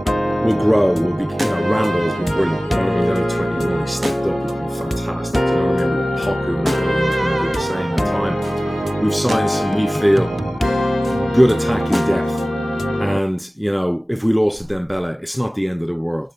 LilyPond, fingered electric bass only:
\new Staff \with { instrumentName = "Fingered electric bass" } { \clef bass \time 6/8 \key f \minor \tempo 4. = 45 f,,4 g,,4. aes,,8 | bes,,4 c,4. bes,,8 | c,4 des,8 c,4 g,,8 | f,,4 g,,4. bes,,8 |
c,4 ees,4. g,,8 | }